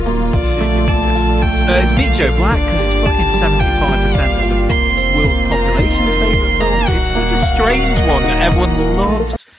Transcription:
0.00 0.31 D#1 medium
0.00 0.31 D#3 medium
0.00 0.31 F#3 medium
0.00 0.06 A#3 medium
0.00 0.35 D#4 medium
0.00 0.34 F4 medium
0.00 4.66 F4 medium
0.00 0.35 A#4 medium
0.06 0.32 A#3 medium
0.06 shaker soft
0.33 2.49 A#1 medium
0.33 4.66 D3 medium
0.33 0.59 F4 medium
0.33 2.49 A4 medium
0.33 0.90 D5 medium
0.33 kick medium
0.33 shaker soft
0.60 0.86 A3 medium
0.60 shaker medium
0.88 1.14 D5 loud
0.88 1.44 A5 medium
0.88 kick medium
0.88 shaker soft
1.15 1.41 F4 medium
1.15 shaker medium
1.42 1.58 A3 medium
1.42 1.99 G5 medium
1.42 kick medium
1.56 shaker soft
1.69 1.95 A#3 medium
1.69 shaker medium
1.83 shaker soft
1.97 2.13 A3 medium
1.97 2.38 F5 medium
1.97 kick loud
1.97 shaker soft
2.24 2.50 A4 medium
2.24 shaker soft
2.51 4.67 G1 medium
2.51 4.67 G3 medium
2.51 9.02 A#3 medium
2.51 2.77 D4 medium
2.51 3.08 D5 medium
2.51 kick medium
2.51 shaker soft
2.79 3.04 G4 medium
2.79 shaker medium
3.06 3.32 G4 medium
3.06 3.62 A5 loud
3.06 kick medium
3.06 shaker soft
3.33 3.59 G3 medium
3.33 shaker medium
3.60 3.86 F4 medium
3.60 4.16 G5 loud
3.60 kick medium
3.74 shaker soft
3.88 4.14 G3 loud
3.88 shaker medium
4.02 shaker soft
4.15 4.41 D5 medium
4.15 4.56 F5 medium
4.15 kick medium
4.15 shaker soft
4.42 4.68 F4 medium
4.42 shaker medium
4.69 6.85 F1 medium
4.69 9.02 D#3 medium
4.69 4.85 A#3 medium
4.69 6.85 C4 medium
4.69 6.85 F4 medium
4.69 5.53 C6 loud
4.69 kick medium
4.69 shaker soft
4.97 5.23 C4 medium
4.97 shaker medium
5.24 5.40 A#3 medium
5.24 kick medium
5.24 shaker soft
5.51 5.77 A#4 medium
5.51 5.78 A#5 medium
5.51 shaker medium
5.79 6.05 D#4 medium
5.79 6.62 C6 loud
5.79 kick loud
5.92 shaker soft
6.06 6.32 A#4 medium
6.06 shaker medium
6.20 shaker soft
6.33 6.59 A#4 medium
6.33 kick medium
6.33 shaker soft
6.60 6.86 A#3 loud
6.60 6.89 A#5 loud
6.60 shaker medium
6.88 9.03 D#1 medium
6.88 9.04 F#3 medium
6.88 7.14 F#4 medium
6.88 9.04 F#5 medium
6.88 7.71 F#5 loud
6.88 kick medium
6.88 shaker soft
7.15 7.41 A#3 medium
7.15 shaker medium
7.29 shaker soft
7.42 7.68 F5 loud
7.42 kick medium
7.42 shaker soft
7.69 7.96 F#4 medium
7.69 7.96 F5 medium
7.69 shaker medium
7.97 8.13 A#3 medium
7.97 8.75 D#5 medium
7.97 kick medium
8.11 shaker soft
8.24 8.50 D#4 medium
8.24 shaker medium
8.38 shaker soft
8.51 8.67 A#3 medium
8.51 kick loud
8.51 shaker soft
8.79 9.05 A#4 medium
8.79 shaker medium
9.06 9.37 A#1 medium
9.06 9.37 D3 medium
9.06 9.22 A3 medium
9.06 9.37 F4 medium
9.06 9.37 A4 medium
9.20 9.33 A#4 medium
9.33 9.37 A#3 medium
9.33 9.37 F5 medium

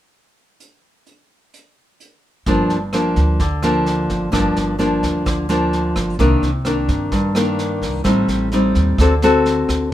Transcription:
0.60 closed hi-hat soft
1.06 closed hi-hat soft
1.54 closed hi-hat soft
2.00 closed hi-hat soft
2.46 2.68 G1 medium
2.46 3.38 G2 soft
2.46 2.76 F3 soft
2.46 2.77 A#3 soft
2.46 2.77 D4 soft
2.46 kick medium
2.46 snare soft
2.69 3.13 G1 medium
2.69 snare soft
2.93 3.39 F3 soft
2.93 3.40 A#3 soft
2.93 3.40 D4 soft
2.93 cross-stick soft
2.93 snare soft
3.16 4.05 D2 medium
3.16 kick soft
3.16 snare soft
3.39 4.31 D3 soft
3.39 kick soft
3.39 snare soft
3.63 4.29 F3 medium
3.63 4.29 A#3 soft
3.63 4.29 D4 medium
3.63 cross-stick soft
3.63 snare soft
3.86 snare soft
4.10 4.31 G1 medium
4.10 kick soft
4.10 snare soft
4.32 4.55 G1 medium
4.32 5.23 G2 soft
4.32 4.75 F3 soft
4.32 4.75 A#3 soft
4.32 4.76 D4 soft
4.32 kick soft
4.32 cross-stick medium
4.32 snare soft
4.56 4.99 G1 medium
4.56 snare soft
4.79 5.45 F3 soft
4.79 5.45 A#3 soft
4.79 5.46 D4 soft
4.79 snare soft
5.03 5.92 D2 medium
5.03 kick soft
5.03 snare soft
5.26 6.17 D3 soft
5.26 kick medium
5.26 cross-stick soft
5.26 snare soft
5.49 6.15 F3 soft
5.49 6.16 A#3 soft
5.49 6.16 D4 medium
5.49 snare soft
5.73 snare soft
5.96 6.18 G1 medium
5.96 kick soft
5.96 cross-stick medium
5.96 snare soft
6.19 6.41 C2 medium
6.19 7.10 C3 soft
6.19 6.49 D#3 soft
6.19 6.50 A#3 soft
6.19 6.50 D4 soft
6.19 kick soft
6.19 snare soft
6.42 6.85 C2 medium
6.42 snare soft
6.65 7.32 D#3 soft
6.65 7.32 A#3 soft
6.65 7.32 D4 soft
6.65 cross-stick soft
6.65 snare soft
6.89 7.78 G2 medium
6.89 kick soft
6.89 snare soft
7.12 8.03 G2 medium
7.12 kick soft
7.12 snare soft
7.35 8.02 D#3 medium
7.35 8.02 A#3 soft
7.35 8.03 D4 medium
7.35 cross-stick medium
7.35 snare soft
7.59 snare soft
7.82 8.04 C2 medium
7.82 kick soft
7.82 snare soft
8.04 8.27 A1 medium
8.04 8.96 A2 soft
8.04 8.48 G3 soft
8.04 8.48 C4 soft
8.04 8.48 D#4 soft
8.04 kick soft
8.04 cross-stick soft
8.04 snare soft
8.28 8.72 A1 medium
8.28 snare soft
8.52 8.97 G3 soft
8.52 8.97 C4 soft
8.52 8.98 D#4 soft
8.52 snare soft
8.75 8.97 D#2 medium
8.75 kick soft
8.75 snare soft
8.98 9.64 D2 medium
8.98 9.90 D3 soft
8.98 9.13 C4 soft
8.98 9.13 F#4 medium
8.98 9.14 A4 medium
8.98 kick medium
8.98 cross-stick soft
8.98 snare soft
9.22 9.89 C4 medium
9.22 9.89 F#4 medium
9.22 9.89 A4 medium
9.22 snare soft
9.46 snare soft
9.69 9.90 D2 medium
9.69 kick soft
9.69 cross-stick soft
9.69 snare soft

